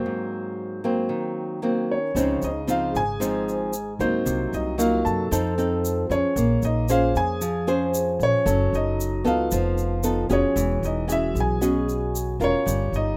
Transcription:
0.00 0.80 F#3 medium
0.00 0.80 A#3 medium
0.00 0.80 C4 medium
0.00 1.58 C5 medium
0.06 1.08 G#2 medium
0.84 1.59 F#3 medium
0.84 1.59 A#3 medium
0.84 1.59 C4 medium
1.09 2.12 D#3 medium
1.62 1.96 F#3 medium
1.62 1.97 A#3 soft
1.62 1.97 C4 medium
1.87 2.37 C#4 medium
1.92 2.44 C#5 medium
2.15 2.40 C#2 medium
2.15 3.18 C#3 medium
2.15 2.49 F3 medium
2.15 2.50 C4 medium
2.15 2.50 D#4 medium
2.15 shaker medium
2.41 2.91 C#2 medium
2.41 2.65 D#4 medium
2.41 2.70 D#5 medium
2.41 shaker soft
2.66 3.02 F3 medium
2.66 3.02 C4 medium
2.66 3.02 D#4 medium
2.66 2.90 F4 medium
2.66 shaker medium
2.70 2.96 F5 medium
2.91 3.96 G#1 medium
2.91 3.94 G#4 medium
2.95 3.97 G#5 loud
2.95 shaker soft
3.20 4.23 G#2 medium
3.20 3.73 F3 medium
3.20 3.73 C4 medium
3.20 3.73 D#4 medium
3.20 shaker medium
3.49 shaker soft
3.73 shaker medium
3.98 4.12 C#2 medium
3.98 4.74 F#3 medium
3.98 4.75 A#3 medium
3.98 4.48 C4 medium
3.98 4.75 D#4 medium
3.98 4.54 C5 medium
3.98 shaker soft
4.25 4.50 C2 loud
4.25 5.28 C3 medium
4.25 shaker medium
4.53 5.01 C2 medium
4.53 4.77 D#4 medium
4.53 4.78 D#5 medium
4.53 shaker soft
4.78 5.29 F#3 medium
4.78 5.29 A#3 medium
4.78 5.29 D#4 medium
4.78 5.03 F4 medium
4.78 5.06 F5 medium
4.78 shaker medium
5.05 5.30 F#2 medium
5.05 6.06 A4 medium
5.05 6.13 A5 medium
5.05 shaker soft
5.31 6.06 F2 loud
5.31 6.34 F3 medium
5.31 5.53 C4 medium
5.31 5.53 D#4 medium
5.31 5.54 A4 medium
5.31 shaker medium
5.58 6.06 C4 medium
5.58 6.06 D#4 medium
5.58 6.06 A4 medium
5.58 shaker soft
5.85 shaker medium
6.09 6.22 F2 medium
6.09 6.58 C#4 medium
6.09 6.85 C#4 medium
6.09 6.85 G#4 medium
6.09 6.65 C#5 medium
6.09 shaker soft
6.36 6.60 A#1 medium
6.36 7.39 A#3 medium
6.36 shaker medium
6.62 7.11 A#1 medium
6.62 6.87 D#4 medium
6.62 6.91 D#5 medium
6.62 shaker soft
6.89 7.41 C#4 medium
6.89 7.13 F4 medium
6.89 7.42 G#4 medium
6.89 7.41 C5 medium
6.89 7.14 F5 medium
6.89 shaker medium
7.15 8.16 F2 medium
7.15 7.93 G#4 medium
7.15 8.24 G#5 loud
7.15 shaker soft
7.41 8.44 F3 medium
7.41 shaker medium
7.67 8.42 C#4 medium
7.67 8.42 G#4 medium
7.67 8.42 C5 medium
7.67 shaker soft
7.94 shaker medium
8.19 8.32 A#1 medium
8.19 8.69 C#4 medium
8.19 8.76 C#5 loud
8.19 shaker soft
8.46 8.70 F#1 loud
8.46 9.48 F#3 medium
8.46 9.21 C#4 medium
8.46 9.21 A4 medium
8.46 shaker medium
8.73 9.21 F#1 medium
8.73 9.22 D#4 medium
8.73 9.28 D#5 medium
8.73 shaker soft
9.00 shaker medium
9.24 9.49 C#2 medium
9.24 9.99 B3 medium
9.24 9.99 D#4 medium
9.24 10.27 F4 medium
9.24 10.00 A4 medium
9.24 10.27 F5 medium
9.24 shaker soft
9.51 10.26 F1 loud
9.51 10.54 F3 medium
9.51 shaker medium
9.78 shaker soft
10.03 10.26 B3 medium
10.03 10.26 D#4 medium
10.03 10.26 A4 medium
10.03 shaker medium
10.30 10.42 F1 medium
10.30 11.04 C#4 medium
10.30 10.79 C#4 medium
10.30 11.05 F#4 medium
10.30 11.05 G#4 medium
10.30 10.86 C#5 medium
10.30 shaker soft
10.56 10.80 E1 loud
10.56 11.59 E3 medium
10.56 shaker medium
10.83 11.31 E1 medium
10.83 11.07 D#4 medium
10.83 11.11 D#5 medium
10.83 shaker soft
11.08 11.57 C#4 medium
11.08 11.33 E4 medium
11.08 11.57 F#4 medium
11.08 11.57 G#4 medium
11.08 shaker medium
11.12 11.38 E5 loud
11.35 12.36 B1 medium
11.35 12.17 G#4 medium
11.35 shaker soft
11.40 12.39 G#5 medium
11.61 12.64 B2 medium
11.61 12.36 C#4 medium
11.61 12.36 F#4 medium
11.61 12.36 G#4 medium
11.61 shaker medium
11.89 shaker soft
12.15 shaker medium
12.39 12.52 E1 medium
12.39 12.89 C#4 medium
12.39 13.15 C#4 medium
12.39 13.15 F4 medium
12.39 13.15 A#4 medium
12.39 shaker soft
12.44 12.96 C#5 loud
12.66 12.91 G1 medium
12.66 13.17 G3 medium
12.66 shaker medium
12.92 13.17 G1 medium
12.92 13.17 D#4 medium
12.92 13.17 D#5 medium
12.92 shaker soft

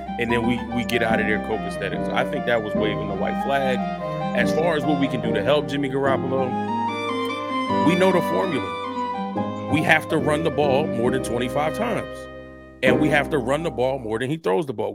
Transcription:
0.00 0.25 C2 soft
0.00 0.25 D#4 soft
0.00 0.25 G4 soft
0.00 0.25 C5 soft
0.07 0.15 G3 medium
0.07 0.16 G5 medium
0.27 1.09 D2 soft
0.27 1.09 B3 soft
0.27 0.42 B3 medium
0.27 1.09 F4 soft
0.27 0.68 B4 soft
0.27 1.10 F5 soft
0.27 0.35 B5 medium
0.42 0.48 G3 soft
0.42 0.49 G5 medium
0.56 0.62 A3 soft
0.56 0.63 A5 medium
0.71 0.91 G3 soft
0.71 1.52 D5 soft
0.71 0.79 G5 medium
0.92 1.14 F3 medium
0.92 1.11 F5 medium
1.10 1.92 C2 soft
1.10 1.32 G3 medium
1.10 1.92 C4 soft
1.10 1.92 G4 soft
1.10 1.92 D#5 soft
1.10 1.20 G5 medium
1.32 1.41 G3 soft
1.32 1.54 G5 medium
1.53 1.76 F3 medium
1.53 1.94 D#5 soft
1.53 1.73 F5 medium
1.74 1.94 D#3 medium
1.74 1.93 D#5 medium
1.93 2.74 B1 soft
1.93 2.36 D3 soft
1.93 2.74 D4 soft
1.93 2.74 G4 soft
1.93 2.35 B4 soft
1.93 2.37 D5 medium
1.93 2.75 F5 soft
2.35 2.44 F3 medium
2.35 2.79 D5 soft
2.35 2.56 F5 medium
2.56 2.79 D3 soft
2.56 2.79 D5 medium
2.75 4.37 C2 soft
2.75 3.08 D#3 medium
2.75 4.37 C4 soft
2.75 4.37 G4 soft
2.75 3.18 C5 soft
2.75 4.38 D#5 soft
2.75 3.08 D#5 medium
3.08 3.20 F3 medium
3.08 3.19 F5 medium
3.19 3.40 G3 medium
3.19 3.99 D#5 soft
3.19 3.42 G5 medium
3.39 3.59 G#3 medium
3.39 3.59 G#5 medium
3.60 3.82 G3 medium
3.60 3.80 G5 medium
3.80 4.02 F3 medium
3.80 4.00 F5 medium
4.00 4.23 D#3 medium
4.00 4.41 C5 medium
4.00 4.20 D#5 medium
4.21 4.44 G3 medium
4.21 4.29 G5 medium
4.40 5.21 A#1 soft
4.40 4.61 D3 medium
4.40 5.21 D4 soft
4.40 5.22 G4 soft
4.40 5.22 A#4 soft
4.40 4.61 D5 medium
4.40 4.85 D5 medium
4.61 4.83 D3 medium
4.61 4.69 D5 medium
4.82 5.03 F3 medium
4.82 5.24 C5 medium
4.82 5.05 F5 medium
5.03 5.12 D#3 medium
5.03 5.25 D#5 medium
5.23 6.03 A#1 soft
5.23 5.65 D3 medium
5.23 6.04 D4 soft
5.23 6.04 G4 soft
5.23 6.04 A#4 soft
5.23 5.65 A#4 medium
5.23 5.65 D5 medium
5.66 6.06 G4 medium
6.05 7.66 G#2 medium
6.05 6.38 F3 medium
6.05 7.66 C4 soft
6.05 7.67 F4 soft
6.05 6.87 G#4 medium
6.05 7.67 C5 soft
6.05 6.15 F5 medium
6.37 6.47 G3 medium
6.37 6.47 G5 medium
6.48 6.70 G#3 medium
6.48 6.70 G#5 medium
6.68 6.90 A#3 medium
6.68 6.90 A#5 medium
6.88 7.11 D4 medium
6.88 7.31 A#4 medium
6.88 7.10 D6 medium
7.09 7.31 C4 medium
7.09 7.29 C6 medium
7.29 7.52 D4 medium
7.29 7.70 C5 medium
7.29 7.37 D6 medium
7.49 7.70 C4 medium
7.49 7.71 C6 medium
7.69 9.32 G2 soft
7.69 7.94 B3 medium
7.69 9.32 D4 soft
7.69 9.32 G4 soft
7.69 9.32 B4 soft
7.69 8.52 D5 medium
7.69 7.90 B5 medium
7.91 8.14 D4 medium
7.91 8.13 D6 medium
8.11 8.44 B3 medium
8.11 8.45 B5 medium
8.43 8.53 D#4 medium
8.43 8.54 D#6 medium
8.53 8.61 D4 medium
8.53 9.36 B4 medium
8.53 8.85 D6 medium
8.84 8.95 C4 medium
8.84 8.93 C6 medium
8.94 9.04 B3 medium
8.94 9.14 B5 medium
9.14 9.24 G3 medium
9.14 9.22 G5 medium
9.35 10.17 G#2 soft
9.35 9.45 G#3 medium
9.35 10.18 C4 soft
9.35 10.18 D#4 soft
9.35 10.18 C5 soft
9.35 10.19 C5 medium
9.35 9.44 G#5 medium
9.68 9.72 G3 medium
9.68 9.78 G5 medium
9.78 9.87 F3 medium
9.78 9.86 F5 medium
10.10 10.15 D#3 medium
10.10 10.14 D#5 medium
10.19 10.61 F2 soft
10.19 10.30 D3 medium
10.19 10.60 D4 soft
10.19 10.61 F4 soft
10.19 10.62 G#4 soft
10.19 10.54 D5 medium
10.19 10.63 D5 medium
10.52 10.57 C3 soft
10.52 10.62 C5 soft
10.62 11.05 G2 soft
10.62 10.87 B2 soft
10.62 11.05 D4 soft
10.62 11.05 F4 soft
10.62 11.06 G4 soft
10.62 10.71 B4 soft
10.62 11.09 D5 soft
10.85 11.09 D3 soft
10.85 11.08 D5 medium
11.06 12.82 C2 soft
11.06 12.42 C3 soft
11.06 12.82 C4 soft
11.06 12.82 D#4 soft
11.06 12.82 G4 soft
11.06 11.15 C5 soft
11.06 12.64 D#5 soft
11.14 11.24 D5 soft
11.22 12.41 C5 medium
12.86 13.11 C2 medium
12.86 13.11 C3 medium
12.86 13.11 D#3 medium
12.86 13.11 C4 medium
12.86 13.11 D#4 medium
12.86 13.11 G4 medium
12.86 13.11 C5 medium
12.86 13.11 D#5 medium

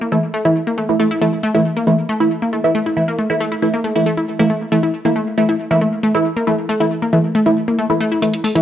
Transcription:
0.01 0.08 A#3 medium
0.12 0.18 E3 medium
0.12 0.19 A3 medium
0.12 0.18 A3 medium
0.12 0.18 E4 loud
0.34 0.38 A3 loud
0.45 0.54 E3 medium
0.45 0.54 A3 medium
0.45 0.49 E4 medium
0.45 0.54 E4 loud
0.67 0.74 A#3 medium
0.78 0.85 A3 medium
0.89 0.95 E3 medium
0.89 0.95 A3 medium
0.89 0.95 E4 medium
1.00 1.06 E3 medium
1.00 1.04 A3 loud
1.00 1.06 A3 medium
1.00 1.06 E4 medium
1.11 1.15 E4 medium
1.21 1.27 E3 medium
1.21 1.27 A3 medium
1.21 1.28 A3 medium
1.21 1.27 E4 medium
1.43 1.48 A3 loud
1.55 1.60 E3 medium
1.55 1.60 A3 medium
1.55 1.60 E4 loud
1.55 1.59 E4 medium
1.77 1.83 A#3 medium
1.87 1.93 E3 medium
1.87 1.93 A3 medium
1.87 1.94 A3 medium
1.87 1.93 E4 medium
2.09 2.13 A3 loud
2.20 2.29 E3 medium
2.20 2.29 A3 medium
2.20 2.29 E4 loud
2.20 2.24 E4 medium
2.42 2.49 A#3 medium
2.53 2.60 A3 medium
2.64 2.73 E3 medium
2.64 2.73 A3 medium
2.64 2.73 E4 loud
2.75 2.79 A3 loud
2.86 2.90 E4 medium
2.97 3.03 E3 medium
2.97 3.03 A3 medium
2.97 3.03 E4 medium
3.08 3.14 A#3 medium
3.19 3.25 A3 medium
3.30 3.35 E3 medium
3.30 3.36 A3 medium
3.30 3.35 E4 loud
3.40 3.45 A3 loud
3.52 3.56 E4 medium
3.62 3.68 E3 medium
3.62 3.68 A3 medium
3.62 3.68 E4 medium
3.74 3.80 A#3 medium
3.84 3.91 A3 medium
3.96 4.05 E3 medium
3.96 4.05 A3 medium
3.96 4.05 E4 loud
4.06 4.10 A3 loud
4.17 4.21 E4 medium
4.39 4.48 E3 medium
4.39 4.48 A3 medium
4.39 4.46 A#3 medium
4.39 4.48 E4 loud
4.50 4.57 A3 medium
4.72 4.78 E3 medium
4.72 4.78 A3 medium
4.72 4.76 A3 loud
4.72 4.78 E4 medium
4.83 4.87 E4 medium
5.05 5.11 E3 medium
5.05 5.11 A3 medium
5.05 5.12 A#3 medium
5.05 5.11 E4 loud
5.16 5.23 A3 medium
5.38 5.44 E3 medium
5.38 5.44 A3 medium
5.38 5.42 A3 loud
5.38 5.44 E4 medium
5.49 5.53 E4 medium
5.71 5.80 E3 medium
5.71 5.80 A3 medium
5.71 5.77 A#3 medium
5.71 5.80 E4 loud
5.81 5.88 A3 medium
6.03 6.07 A3 loud
6.15 6.24 E3 loud
6.15 6.24 A3 medium
6.15 6.24 E4 loud
6.15 6.18 E4 medium
6.37 6.43 A#3 medium
6.47 6.53 E3 medium
6.47 6.53 A3 medium
6.47 6.54 A3 medium
6.47 6.53 E4 medium
6.69 6.73 A3 loud
6.80 6.86 E3 medium
6.80 6.86 A3 medium
6.80 6.86 E4 loud
6.80 6.84 E4 medium
7.02 7.09 A#3 medium
7.13 7.19 E3 medium
7.13 7.19 A3 medium
7.13 7.20 A3 medium
7.13 7.19 E4 medium
7.35 7.39 A3 loud
7.46 7.55 E3 medium
7.46 7.55 A3 medium
7.46 7.55 E4 loud
7.46 7.50 E4 medium
7.68 7.74 A#3 medium
7.79 7.85 A3 medium
7.90 7.99 E3 loud
7.90 7.99 A3 medium
7.90 7.99 E4 loud
8.00 8.05 A3 loud
8.12 8.15 E4 medium
8.22 8.28 E3 medium
8.22 8.29 A3 medium
8.22 8.28 A3 medium
8.22 8.28 E4 medium
8.22 closed hi-hat medium
8.34 closed hi-hat medium
8.44 8.48 A3 loud
8.44 open hi-hat loud
8.55 8.61 E3 medium
8.55 8.61 A3 medium
8.55 8.61 E4 loud
8.55 8.59 E4 medium
8.55 closed hi-hat medium

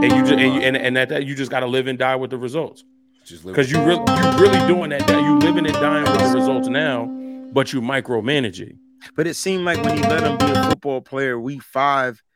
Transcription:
0.00 0.10 D4 medium
0.10 0.80 C4 medium
3.74 4.09 A#3 medium
4.07 4.14 C4 medium
4.16 4.21 C4 medium
4.23 4.30 C4 medium
4.32 4.37 C4 medium
4.38 4.44 C4 medium
4.46 4.52 C4 medium
4.53 4.58 C4 medium
4.60 4.67 C4 medium
5.00 5.07 D#4 medium
5.08 5.41 D4 loud
5.41 5.67 D#4 medium
5.68 5.73 D#4 medium
5.74 6.06 D4 medium
6.06 6.13 C4 medium
6.14 6.19 A#3 medium
6.19 8.35 C4 medium
9.74 9.81 A#3 medium
9.84 9.88 A#3 medium
9.89 9.96 A#3 medium
9.97 10.02 A#3 medium
10.03 10.09 A#3 medium
10.10 10.17 A#3 medium
10.18 10.24 A#3 medium
10.25 10.33 A#3 soft
10.40 10.46 C4 medium
10.47 10.53 C4 medium
10.55 10.62 C4 medium
10.63 10.69 C4 medium

